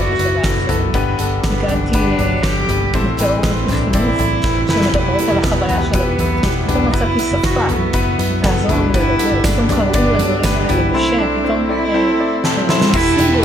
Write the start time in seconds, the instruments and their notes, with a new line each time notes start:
Already playing: fingered electric bass F#1, string section F#3 B3 E4, grand piano B3 E4 F#4 A4 B4 D5, cello F#4
0.19 fingered electric bass F#1, grand piano B3 E4 F#4 B4, closed hi-hat
0.44 fingered electric bass F#1, grand piano B3 E4 F#4 A4, kick, snare, closed hi-hat
0.69 fingered electric bass F#1, grand piano B3 E4 F#4 A4, closed hi-hat, floor tom
0.94 fingered electric bass G1, grand piano G2 B3 D4 G4 B4, string section G3 D4, kick, closed hi-hat
1.19 fingered electric bass G1, grand piano B3 D4 G4 A4, closed hi-hat
1.44 fingered electric bass G1, grand piano B3 D4 G4 A4, cello B3, kick, snare, closed hi-hat
1.68 fingered electric bass G1, grand piano B3 D4 G4 B4, cello D4, closed hi-hat, floor tom
1.93 fingered electric bass G1, grand piano B3 D4 G4 B4, cello D4, kick, closed hi-hat
2.19 fingered electric bass G1, grand piano B3 D4 G4 B4, closed hi-hat, floor tom
2.43 fingered electric bass G1, grand piano B3 D4 G4 A4, cello G4, kick, snare, closed hi-hat
2.69 fingered electric bass G1, grand piano B3 D4 G4 B4, closed hi-hat, floor tom
2.94 fingered electric bass A1, grand piano A2 C4 E4 A4 C5, string section E3 A3 C4, kick, closed hi-hat
3.19 fingered electric bass A1, grand piano C4 E4 A4 B4, closed hi-hat
3.43 fingered electric bass A1, grand piano C4 E4 A4 B4, cello C4, kick, snare, closed hi-hat
3.68 fingered electric bass A1, grand piano C4 E4 A4 C5, cello D4, snare, closed hi-hat, floor tom
3.93 fingered electric bass A1, grand piano C4 E4 A4 D5, cello E4, kick, closed hi-hat
4.19 fingered electric bass A1, grand piano C4 E4 A4 D5, closed hi-hat, floor tom
4.44 fingered electric bass A1, grand piano C4 E4 A4 B4, kick, snare
4.69 fingered electric bass F#1, grand piano C4 E4 A4 B4, cello E4, snare
4.82 snare
4.94 fingered electric bass E1, string section E3 E4 G4 B4, grand piano E3 B3 E4 G4 B4, cello E4, kick, crash
5.19 grand piano B3 E4 G4 A4, closed hi-hat
5.31 fingered electric bass E1
5.44 fingered electric bass E1, grand piano B3 E4 G4 B4, cello B3, kick, snare, closed hi-hat
5.69 fingered electric bass E2, grand piano B3 E4 G4 B4, closed hi-hat, floor tom
5.93 fingered electric bass E1, grand piano B3 E4 G4 B4, cello B3, kick, closed hi-hat
6.19 fingered electric bass E2, grand piano B3 E4 G4 B4, closed hi-hat, floor tom
6.43 fingered electric bass E1, grand piano B3 E4 G4 B4, kick, snare, closed hi-hat
6.68 fingered electric bass E1, grand piano B3 E4 G4 B4, cello D4, closed hi-hat, floor tom
6.93 fingered electric bass F#1, string section F#3 B3, grand piano B3 E4 F#4 B4, cello E4, kick, closed hi-hat
7.19 grand piano B3 E4 F#4 B4, closed hi-hat
7.31 fingered electric bass F#1
7.44 fingered electric bass F#1, grand piano B3 E4 F#4 B4, cello F#4, kick, snare, closed hi-hat
7.69 fingered electric bass F#2, grand piano B3 E4 F#4 A4, cello B3, closed hi-hat, floor tom
7.93 fingered electric bass F#1, grand piano B3 E4 F#4 B4, kick, closed hi-hat
8.18 fingered electric bass F#2, grand piano B3 E4 F#4 B4, closed hi-hat
8.44 fingered electric bass F#1, grand piano B3 E4 F#4 A4, kick, snare, closed hi-hat
8.68 fingered electric bass F#1, grand piano B3 E4 F#4 B4, cello D4, closed hi-hat, floor tom
8.94 fingered electric bass G1, grand piano G2 B3 D4 G4 B4, string section G3 D4, cello E4, kick, closed hi-hat, tambourine
9.19 grand piano B3 D4 G4 A4, closed hi-hat, tambourine
9.31 fingered electric bass G1
9.44 fingered electric bass G1, grand piano B3 D4 G4 D5, cello D4, kick, snare, closed hi-hat, tambourine
9.68 fingered electric bass G2, grand piano B3 D4 G4 D5, cello D4, snare, closed hi-hat, floor tom, tambourine
9.94 fingered electric bass G1, grand piano B3 D4 G4 D5, kick, closed hi-hat, tambourine
10.19 fingered electric bass G2, grand piano B3 D4 G4 A4, closed hi-hat, tambourine
10.43 fingered electric bass G1, grand piano B3 D4 G4 B4, kick, snare, closed hi-hat, tambourine
10.68 fingered electric bass G1, grand piano B3 D4 G4 B4, cello E4, closed hi-hat, floor tom, tambourine
10.93 grand piano A2 C4 E4 A4 C5, string section A3 C4 E4, cello E4
11.18 grand piano C4 E4 A4 C5, cello D4
11.44 grand piano C4 E4 A4 C5
11.69 grand piano C4 E4 A4 D5, cello E4
11.94 grand piano C4 E4 A4 C5
12.19 grand piano C4 E4 A4 D5
12.44 grand piano C4 E4 A4 C5 A5, snare
12.69 grand piano C4 E4 A4 C5 E5, snare
12.81 snare
12.93 fingered electric bass E1, string section E3 E4 G4 B4, grand piano E3 B3 E4 G4 B4 E5, cello E4, violin section A4 A5, kick, crash, tambourine
13.18 fingered electric bass E1, grand piano B3 E4 G4 B4 G5, hi-hat pedal, open hi-hat, tambourine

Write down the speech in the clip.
הזה של האחר. הגעתי אה, לתיאוריות בחינוך שמדברות על החוויה של המיעוטים. פתאום מצאתי שפה שתעזור לי לדבר, פתאום קראו לדברים האלה בשם, פתאום אה, אה, המשיגו